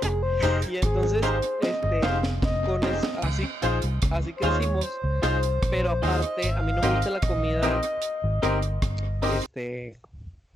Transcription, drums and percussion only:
0.02 closed hi-hat, high bongo
0.43 closed hi-hat
0.62 closed hi-hat
0.82 kick, cross-stick, closed hi-hat
1.03 high bongo
1.23 closed hi-hat, high bongo, low bongo
1.42 closed hi-hat
1.62 snare, high bongo
1.83 high bongo
2.02 snare, high bongo
2.23 snare
2.42 kick, snare
2.82 snare, low bongo
3.03 snare, high bongo
3.22 crash
3.62 closed hi-hat
3.82 closed hi-hat
4.02 kick, cross-stick, closed hi-hat
4.42 closed hi-hat
4.62 closed hi-hat
4.81 closed hi-hat
5.23 cross-stick, closed hi-hat
5.43 closed hi-hat
5.62 kick, cross-stick, closed hi-hat
6.03 open hi-hat
6.22 closed hi-hat
6.42 closed hi-hat
6.83 closed hi-hat
7.02 closed hi-hat
7.22 kick, cross-stick, closed hi-hat
7.63 closed hi-hat
7.83 closed hi-hat
8.02 closed hi-hat
8.43 cross-stick, closed hi-hat
8.62 closed hi-hat
8.82 kick, cross-stick, closed hi-hat
9.22 open hi-hat
9.42 closed hi-hat

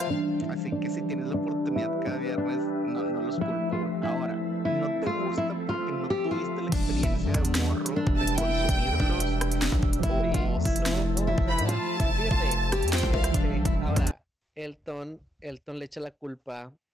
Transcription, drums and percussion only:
6.72 kick, closed hi-hat, crash
7.03 kick, closed hi-hat
7.34 kick, closed hi-hat
7.45 closed hi-hat
7.55 snare, closed hi-hat
7.86 closed hi-hat
8.07 kick
8.27 closed hi-hat
8.38 closed hi-hat
8.69 kick, closed hi-hat
9.00 kick
9.20 closed hi-hat
9.41 cross-stick, closed hi-hat
9.52 closed hi-hat
9.62 snare
9.72 kick
9.83 kick
9.93 closed hi-hat
10.03 kick, closed hi-hat
10.34 kick, closed hi-hat
10.65 kick, closed hi-hat
10.76 closed hi-hat
10.86 snare, closed hi-hat
11.17 closed hi-hat
11.38 kick
11.59 closed hi-hat
11.69 closed hi-hat
12.00 kick, closed hi-hat
12.31 kick
12.51 closed hi-hat
12.72 cross-stick, closed hi-hat
12.83 closed hi-hat
12.88 closed hi-hat
12.93 snare, closed hi-hat
12.98 closed hi-hat
13.03 kick
13.14 kick
13.24 cross-stick, closed hi-hat
13.34 kick, closed hi-hat
13.65 kick, closed hi-hat
13.96 kick, closed hi-hat
14.07 closed hi-hat

